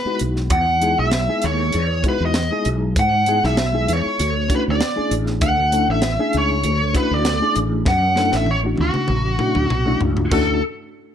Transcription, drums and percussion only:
0.19 closed hi-hat medium
0.36 snare soft
0.50 kick loud
0.50 closed hi-hat medium
0.82 closed hi-hat medium
1.11 snare medium
1.11 closed hi-hat medium
1.42 closed hi-hat medium
1.73 closed hi-hat medium
2.04 kick medium
2.04 closed hi-hat medium
2.34 snare loud
2.34 closed hi-hat medium
2.65 closed hi-hat medium
2.96 kick loud
2.96 closed hi-hat medium
3.26 closed hi-hat medium
3.44 snare soft
3.57 snare loud
3.57 closed hi-hat medium
3.88 closed hi-hat medium
4.19 closed hi-hat medium
4.50 kick medium
4.50 closed hi-hat medium
4.81 snare loud
4.81 closed hi-hat medium
5.11 closed hi-hat medium
5.26 snare soft
5.41 kick loud
5.41 closed hi-hat medium
5.72 closed hi-hat medium
6.02 snare loud
6.02 closed hi-hat medium
6.33 closed hi-hat medium
6.64 closed hi-hat medium
6.95 kick medium
6.95 closed hi-hat medium
7.25 snare loud
7.25 closed hi-hat medium
7.56 closed hi-hat medium
7.85 kick loud
7.85 snare medium
8.16 snare medium
8.32 snare medium
8.46 high tom medium
8.77 high tom medium
8.94 mid tom medium
9.08 mid tom medium
9.39 mid tom medium
9.55 mid tom medium
9.70 mid tom medium
10.01 floor tom medium
10.17 floor tom medium
10.31 kick loud
10.31 crash medium

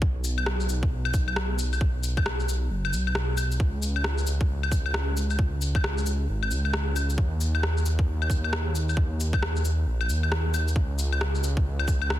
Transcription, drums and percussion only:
0.02 kick loud
0.24 cabasa medium
0.24 shaker medium
0.38 claves medium
0.46 cross-stick loud
0.60 shaker soft
0.69 cabasa medium
0.69 shaker medium
0.83 kick loud
1.05 claves medium
1.14 kick loud
1.14 cabasa medium
1.14 shaker medium
1.28 claves medium
1.36 cross-stick loud
1.59 cabasa medium
1.59 shaker medium
1.73 claves soft
1.73 shaker soft
1.81 kick loud
2.04 cabasa medium
2.04 shaker medium
2.17 kick loud
2.17 claves medium
2.26 cross-stick loud
2.40 shaker soft
2.49 cabasa medium
2.49 shaker medium
2.85 claves medium
2.93 cabasa medium
2.93 shaker medium
3.07 claves medium
3.15 cross-stick loud
3.37 cabasa medium
3.37 claves medium
3.37 shaker medium
3.52 cabasa soft
3.52 shaker soft
3.60 kick loud
3.83 cabasa medium
3.83 shaker medium
3.96 claves medium
4.04 cross-stick loud
4.18 shaker soft
4.27 cabasa medium
4.27 shaker medium
4.41 kick loud
4.63 claves medium
4.72 kick loud
4.72 cabasa medium
4.72 shaker medium
4.86 claves soft
4.94 cross-stick loud
5.17 cabasa medium
5.17 shaker medium
5.30 claves soft
5.30 shaker soft
5.39 kick loud
5.62 cabasa medium
5.62 shaker medium
5.75 kick loud
5.75 claves medium
5.84 cross-stick loud
5.98 shaker soft
6.06 cabasa medium
6.06 shaker medium
6.43 claves medium
6.51 cabasa medium
6.51 shaker medium
6.65 claves soft
6.74 cross-stick loud
6.96 cabasa medium
6.96 claves soft
6.96 shaker medium
7.10 cabasa soft
7.10 shaker soft
7.18 kick loud
7.41 cabasa medium
7.41 shaker medium
7.55 claves medium
7.63 cross-stick loud
7.77 shaker soft
7.86 cabasa medium
7.86 shaker medium
7.99 kick loud
8.22 claves medium
8.30 kick loud
8.30 cabasa medium
8.30 shaker medium
8.44 claves soft
8.53 cross-stick loud
8.75 cabasa medium
8.75 shaker medium
8.89 claves soft
8.89 shaker soft
8.97 kick loud
9.20 cabasa medium
9.20 shaker medium
9.33 kick loud
9.33 claves medium
9.43 cross-stick loud
9.56 shaker soft
9.65 cabasa medium
9.65 shaker medium
10.01 claves medium
10.10 cabasa medium
10.10 shaker medium
10.23 claves soft
10.32 cross-stick loud
10.54 cabasa medium
10.54 claves medium
10.54 shaker medium
10.68 cabasa soft
10.68 shaker soft
10.76 kick loud
10.99 cabasa medium
10.99 shaker medium
11.13 claves medium
11.21 cross-stick loud
11.35 shaker soft
11.44 cabasa medium
11.44 shaker medium
11.57 kick loud
11.79 claves medium
11.88 kick loud
11.88 cabasa medium
11.88 shaker medium
12.02 claves medium
12.10 cross-stick loud

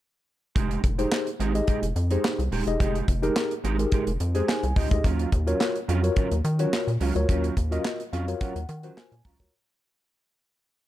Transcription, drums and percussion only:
0.56 kick loud
0.56 closed hi-hat medium
0.71 closed hi-hat soft
0.84 kick medium
0.84 closed hi-hat medium
0.99 closed hi-hat medium
1.12 snare loud
1.12 clap medium
1.27 closed hi-hat medium
1.40 closed hi-hat medium
1.55 closed hi-hat medium
1.67 kick medium
1.67 closed hi-hat medium
1.83 closed hi-hat medium
1.96 closed hi-hat medium
2.11 closed hi-hat medium
2.25 snare loud
2.25 clap medium
2.40 closed hi-hat soft
2.52 open hi-hat medium
2.67 closed hi-hat medium
2.80 kick loud
2.80 closed hi-hat medium
2.95 closed hi-hat soft
3.08 kick medium
3.08 closed hi-hat medium
3.23 closed hi-hat medium
3.36 snare loud
3.36 clap medium
3.51 closed hi-hat soft
3.65 closed hi-hat medium
3.79 closed hi-hat medium
3.92 kick loud
3.92 closed hi-hat medium
4.07 closed hi-hat medium
4.20 closed hi-hat medium
4.35 closed hi-hat medium
4.49 snare loud
4.49 clap medium
4.63 closed hi-hat soft
4.76 kick loud
4.76 open hi-hat medium
4.91 kick loud
4.91 closed hi-hat medium
5.04 kick loud
5.04 closed hi-hat medium
5.19 closed hi-hat soft
5.32 kick medium
5.32 closed hi-hat medium
5.47 closed hi-hat medium
5.61 snare loud
5.61 clap medium
5.76 closed hi-hat medium
5.89 closed hi-hat medium
6.04 closed hi-hat medium
6.16 kick loud
6.16 closed hi-hat medium
6.31 closed hi-hat medium
6.45 closed hi-hat medium
6.59 closed hi-hat medium
6.73 snare loud
6.73 clap medium
6.88 closed hi-hat soft
7.01 open hi-hat medium
7.16 closed hi-hat medium
7.29 kick loud
7.29 closed hi-hat medium
7.44 closed hi-hat soft
7.57 kick medium
7.57 closed hi-hat medium
7.72 closed hi-hat medium
7.85 snare loud
7.85 clap medium
8.00 closed hi-hat medium
8.13 closed hi-hat medium
8.28 closed hi-hat medium
8.41 kick loud
8.41 closed hi-hat medium
8.56 closed hi-hat medium
8.69 closed hi-hat medium
8.83 closed hi-hat medium
8.97 snare loud
8.97 clap medium
9.12 closed hi-hat soft
9.25 kick loud
9.25 open hi-hat medium
9.40 kick loud
9.40 closed hi-hat medium

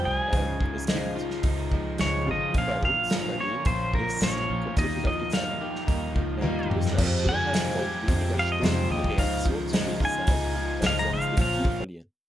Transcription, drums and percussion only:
0.33 kick medium
0.33 open hi-hat soft
0.60 kick medium
0.87 snare loud
0.87 open hi-hat soft
1.30 snare soft
1.43 kick loud
1.43 open hi-hat soft
1.72 kick medium
1.98 snare medium
1.98 open hi-hat soft
2.54 kick medium
2.54 open hi-hat soft
2.83 kick medium
3.10 snare loud
3.10 open hi-hat soft
3.65 kick loud
3.65 open hi-hat soft
3.94 kick medium
4.21 snare loud
4.21 open hi-hat soft
4.36 snare soft
4.77 kick medium
4.77 open hi-hat soft
5.05 kick medium
5.32 snare medium
5.32 open hi-hat soft
5.75 snare soft
5.88 kick medium
5.88 open hi-hat soft
6.16 kick medium
6.44 high tom soft
6.71 mid tom medium
6.86 snare medium
6.98 kick medium
6.98 crash loud
7.26 kick medium
7.54 snare loud
7.54 open hi-hat soft
8.08 kick medium
8.08 open hi-hat soft
8.63 snare loud
8.63 open hi-hat soft
9.04 kick medium
9.18 kick medium
9.18 open hi-hat medium
9.46 kick medium
9.73 snare loud
9.73 open hi-hat medium
10.00 kick medium
10.27 kick loud
10.27 open hi-hat medium
10.82 snare medium
10.82 open hi-hat medium
11.37 kick loud
11.37 open hi-hat medium
11.65 kick medium

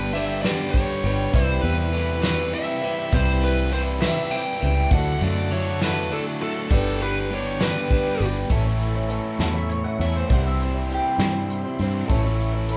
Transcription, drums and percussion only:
0.14 ride medium
0.44 snare loud
0.44 ride medium
0.74 kick medium
0.74 ride medium
1.04 ride medium
1.34 kick medium
1.34 crash medium
1.64 ride medium
1.93 ride medium
2.23 snare loud
2.23 ride medium
2.53 ride medium
2.83 ride medium
3.12 kick loud
3.12 ride medium
3.41 ride medium
3.72 ride medium
4.02 snare loud
4.02 ride loud
4.31 ride medium
4.61 ride medium
4.90 kick loud
4.90 ride medium
5.21 ride medium
5.50 ride medium
5.81 snare loud
5.81 ride loud
6.11 ride medium
6.41 ride medium
6.71 kick loud
6.71 ride medium
7.00 ride medium
7.31 ride medium
7.61 snare loud
7.61 ride loud
7.91 kick medium
7.91 ride medium
8.21 ride medium
8.50 kick medium
8.50 closed hi-hat medium
8.80 closed hi-hat medium
9.10 closed hi-hat medium
9.40 snare medium
9.40 closed hi-hat medium
9.70 closed hi-hat medium
10.01 closed hi-hat medium
10.30 kick medium
10.30 closed hi-hat medium
10.61 closed hi-hat medium
10.91 closed hi-hat medium
11.19 snare loud
11.19 closed hi-hat medium
11.50 closed hi-hat medium
11.79 closed hi-hat medium
12.10 kick medium
12.10 closed hi-hat medium
12.40 closed hi-hat medium
12.69 closed hi-hat medium

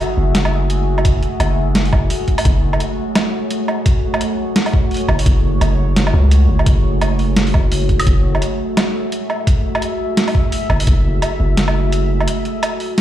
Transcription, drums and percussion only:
0.35 snare loud
0.35 closed hi-hat medium
0.45 low woodblock medium
0.70 closed hi-hat medium
0.98 low woodblock medium
1.05 kick loud
1.05 closed hi-hat medium
1.23 closed hi-hat soft
1.40 closed hi-hat medium
1.40 low woodblock medium
1.75 snare loud
1.75 closed hi-hat medium
1.85 open hi-hat soft
1.93 kick loud
1.93 low woodblock medium
2.10 open hi-hat medium
2.28 kick medium
2.28 closed hi-hat soft
2.38 open hi-hat medium
2.38 low woodblock medium
2.45 kick loud
2.45 closed hi-hat medium
2.73 low woodblock medium
2.80 closed hi-hat medium
3.15 snare loud
3.15 closed hi-hat medium
3.15 low woodblock medium
3.51 closed hi-hat medium
3.68 low woodblock medium
3.86 kick loud
3.86 closed hi-hat medium
4.14 low woodblock medium
4.21 closed hi-hat medium
4.56 snare loud
4.56 closed hi-hat medium
4.66 open hi-hat soft
4.66 low woodblock medium
4.73 kick loud
4.91 open hi-hat soft
4.94 open hi-hat soft
4.97 open hi-hat soft
5.09 kick medium
5.09 low woodblock medium
5.19 open hi-hat medium
5.26 kick loud
5.26 closed hi-hat medium
5.61 closed hi-hat medium
5.61 low woodblock medium
5.96 snare loud
5.96 closed hi-hat medium
6.07 low woodblock medium
6.31 closed hi-hat medium
6.59 low woodblock medium
6.66 kick loud
6.66 closed hi-hat medium
7.01 closed hi-hat medium
7.01 low woodblock medium
7.19 open hi-hat soft
7.36 snare loud
7.36 closed hi-hat medium
7.47 open hi-hat soft
7.54 kick loud
7.54 low woodblock soft
7.72 open hi-hat medium
7.89 kick medium
7.89 closed hi-hat soft
8.00 open hi-hat medium
8.00 low woodblock medium
8.07 kick loud
8.07 closed hi-hat medium
8.35 low woodblock medium
8.42 closed hi-hat medium
8.77 snare loud
8.77 closed hi-hat medium
8.77 low woodblock medium
9.12 closed hi-hat medium
9.30 low woodblock medium
9.47 kick loud
9.47 closed hi-hat medium
9.75 low woodblock medium
9.82 closed hi-hat medium
10.17 snare loud
10.17 closed hi-hat medium
10.28 open hi-hat soft
10.28 low woodblock medium
10.35 kick loud
10.52 open hi-hat medium
10.70 kick medium
10.70 low woodblock medium
10.80 open hi-hat medium
10.87 kick loud
10.87 closed hi-hat medium
11.22 closed hi-hat medium
11.22 low woodblock medium
11.57 snare loud
11.57 closed hi-hat medium
11.68 low woodblock medium
11.92 closed hi-hat medium
12.20 low woodblock medium
12.28 closed hi-hat medium
12.45 closed hi-hat soft
12.63 closed hi-hat medium
12.63 low woodblock medium
12.80 open hi-hat soft

